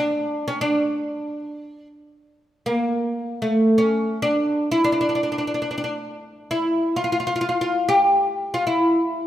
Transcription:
Already playing: D4
0.48 C#4
0.61 D4
2.66 A#3
3.42 A3
3.78 C#4
4.22 D4
4.72 E4
4.84 D4
4.92 D4
5.01 D4
5.09 D4
5.15 D4
5.23 D4
5.32 D4
5.38 D4
5.47 D4
5.54 D4
5.62 D4
5.71 D4
5.78 D4
5.84 D4
6.51 E4
6.96 F4
7.04 F4
7.12 F4
7.20 F4
7.27 F4
7.36 F4
7.41 F4
7.49 F4
7.61 F4
7.89 G4
8.54 F4
8.67 E4

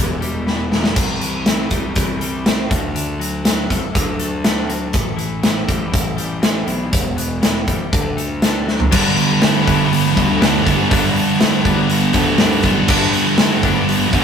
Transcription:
Already playing: E1 E2 B2 E3 G3
0.21 G3, closed hi-hat
0.47 B3, snare
0.72 E3, snare
0.84 snare
0.96 C2 C3, kick, closed hi-hat, crash
1.21 E3, closed hi-hat
1.46 E3, snare, closed hi-hat
1.71 C2 G3, kick, closed hi-hat
1.96 C2 E3, kick, closed hi-hat
2.21 G3, closed hi-hat
2.46 C4, snare, closed hi-hat
2.70 D2 D3, kick, closed hi-hat
2.94 D3, closed hi-hat
3.19 F#3, closed hi-hat
3.45 F#3, snare, closed hi-hat
3.70 C2 A3, kick, closed hi-hat
3.94 D2 F#3, kick, closed hi-hat
4.19 A3, closed hi-hat
4.44 D4, snare, closed hi-hat
4.68 F#3, closed hi-hat
4.93 A1 A2, kick, closed hi-hat
5.17 E3, closed hi-hat
5.42 E3, snare, closed hi-hat
5.67 A1 G3, kick, closed hi-hat
5.92 A1 E3, kick, closed hi-hat
6.17 G3, closed hi-hat
6.42 C4, snare, closed hi-hat
6.66 B1 E3, closed hi-hat
6.92 E1 E2, kick, closed hi-hat
7.16 B2, closed hi-hat
7.42 E3, snare, closed hi-hat
7.68 A1 G3, kick, closed hi-hat
7.92 D2 D3, kick, closed hi-hat
8.17 A3, closed hi-hat
8.42 D4, snare, closed hi-hat
8.67 F#3, snare
8.80 floor tom
8.91 G1 G2 D3 G3 B3 D4, kick, crash
9.16 G3 B3, open hi-hat
9.42 G3 B3, snare, open hi-hat
9.66 G1 G3 B3 D4, kick, open hi-hat
9.92 G3 B3, open hi-hat
10.05 snare
10.16 D2 G2 D3 G3 B3, kick, open hi-hat
10.41 G2 D3 G3 B3 D4, snare, open hi-hat
10.65 G1 D3 G3 B3 D4, kick, open hi-hat
10.69 G2
10.90 G1 G2 D3 G3 B3 D4, kick, open hi-hat
11.15 G3 B3, open hi-hat
11.39 G3 B3, snare, open hi-hat
11.65 G1 G3 B3 D4, kick, open hi-hat
11.90 G3 B3, open hi-hat
12.13 D2 G2 D3 G3 B3, kick, open hi-hat
12.38 G2 D3 G3 B3 D4, snare, open hi-hat
12.63 B1 D3 G3 B3 D4, kick, open hi-hat
12.67 G2
12.88 G1 G2 D3 G3 B3 D4, kick, crash
13.13 G3 B3, open hi-hat
13.38 G3 B3, snare, open hi-hat
13.63 G1 G3 B3 D4, kick, open hi-hat
13.89 G3 B3, open hi-hat
14.12 D2 G2 D3 G3 B3, kick, open hi-hat

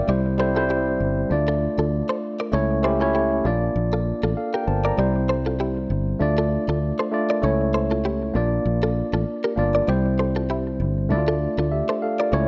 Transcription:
Already playing: A#3 D4 F4 D5 F5 G5
0.07 C2 G3 C4 E4 G4 C5 D5
0.38 G3 C4 E4 A4 C5
0.55 G3 C4 E4 F4 A4 C5
0.70 E4 G4
1.00 G1
1.29 D2 A3 D4 F4 D5
1.48 F4 A4
1.78 D2 F4 A4
2.09 A4 C5
2.40 A#4 D5
2.52 C#2 A3 C#4 E4 A4 C#5
2.82 A3 C#4 E4 G4 A4 C5
2.99 A3 C#4 E4 F4 A4 C#5
3.15 E4 G4
3.44 A#1 A#3 D4 F4 D5
3.76 A#1
3.93 F4 A4
4.23 A1 F4 A4
4.37 A4 F5
4.54 G4 A#4 G5
4.67 G1 C5 A5
4.84 A#4 D5 A#5
4.97 C2 G3 C4 E4 G4 C5 D5
5.29 A4 C5
5.46 F4 A4
5.60 E4 G4
5.90 G1
6.19 D2 A3 D4 F4 D5
6.38 F4 A4
6.68 D2 F4 A4
6.99 A4 C5
7.11 A3 D4 F4 D5
7.30 A#4 D5
7.42 C#2 A3 C#4 E4 A4 C#5
7.74 A4 C5
7.91 F4 A4
8.05 E4 G4
8.34 A#1 A#3 D4 F4 D5
8.65 A#1
8.83 F4 A4
9.13 A1 F4 A4
9.44 G4 A#4
9.56 G1 A#3 D4 F4 D5
9.75 A#4 D5
9.87 C2 G3 C4 E4 G4 C5 D5
10.19 A4 C5
10.36 F4 A4
10.50 E4 G4
10.80 G1
11.09 D2 A3 D4 E4 D5
11.17 F4
11.28 F4 A4
11.58 D2 F4 A4
11.72 G4 E5
11.89 A4 C5
12.02 A4 F5
12.19 F4 A#4 D5
12.32 C#2 A3 C#4 E4 A4 C#5

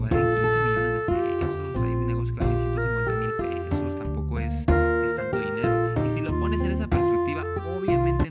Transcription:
0.11 A#1 F4 A4, frame drum
0.44 A4
0.77 F4
1.08 F2 F4 G4
1.41 frame drum
1.74 A#1 C4 F4
2.40 A#1 F4 G4, frame drum
2.77 A#4
3.07 G4 A4
3.39 F2 F4 G4
3.71 D4, frame drum
4.05 D2
4.37 A#3
4.68 D#2 F4 A#4, frame drum
5.18 C5
5.33 G4 A#4
5.64 A#1 F4 A4
5.96 D#4 G4, frame drum
6.29 D#2 F4
6.60 C4
6.92 F2 F4, frame drum
7.43 A4
7.56 G4
7.88 C2 F4
8.19 D4, frame drum

